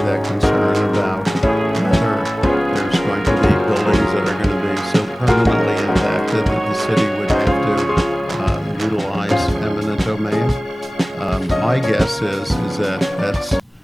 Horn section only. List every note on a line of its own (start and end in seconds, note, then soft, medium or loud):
0.00 0.40 C#4 medium
0.00 0.40 D#4 medium
0.00 0.27 G#4 medium
1.45 1.94 C#4 medium
1.45 1.94 E4 medium
1.45 1.84 G#4 loud
1.87 1.95 F#4 medium
1.96 2.42 C#4 medium
1.96 2.42 E4 medium
1.96 2.35 A4 medium
2.36 2.44 A4 medium
2.45 3.41 B3 medium
2.45 2.94 F4 medium
2.45 2.86 G#4 medium
2.87 2.95 G#4 medium
2.95 3.35 F4 medium
2.95 3.34 A#4 medium
3.36 3.87 F4 medium
3.36 4.27 G#4 medium
3.36 3.87 C5 loud
3.87 4.28 C#4 medium
3.87 4.28 F4 medium
3.87 4.29 A#4 loud
4.29 5.25 C#4 medium
4.29 5.25 F4 medium
4.29 5.29 G#4 medium
5.46 6.43 C#4 medium
5.46 5.87 F#4 medium
5.46 5.85 A#4 loud
5.88 6.85 D#4 medium
5.88 6.47 F#4 medium
5.88 6.29 C5 loud
6.30 6.47 A#4 medium
6.48 6.88 F#4 medium
6.48 6.88 C#5 loud
6.89 7.44 F#4 medium
6.89 7.28 C#5 loud
7.31 7.48 C5 loud
7.49 8.45 F4 medium
7.49 8.45 G#4 medium
7.49 8.32 C#5 loud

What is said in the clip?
that concern about whether there's going to be buildings that are going to be so permanently impacted that the city would have to um, utilize eminent domain. Um, My guess is, is that that's